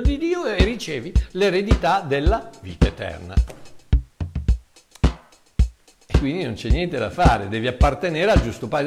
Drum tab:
HH |x-xx--xxxxxx-xxx|xxxx-xoxx-xx----|x-xx--xxx-xx-xxx|x-xx-xxxx-xx--xx|
CP |----x-------x---|----x-----------|----x-------x---|----x-------x---|
SD |----o-------o---|---oo-----------|----o-------o---|---oo-------o---|
T1 |----------------|------------o---|----------------|----------------|
T2 |----------------|--------------o-|----------------|----------------|
FT |----------------|---------------o|----------------|----------------|
BD |o---o---o---o---|o---o---o---o---|o---o---o---o---|o---o---o---o---|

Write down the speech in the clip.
di Dio e ricevi l'eredità della vita eterna. E quindi non c'è niente da fare, devi appartenere al giusto padre.